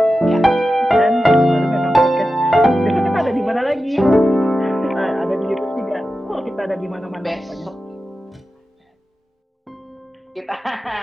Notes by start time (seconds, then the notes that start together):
Already playing: A4 E5
0.21 F3 A3 D4
0.44 B4 G5
0.91 A4 F5
1.25 D3 F3 C4 A4 F5
1.95 C5 A5
2.53 A4 F5
2.64 G2 F3 B3 B4 G5
3.98 G3 C4
4.05 D4 E4
4.12 A4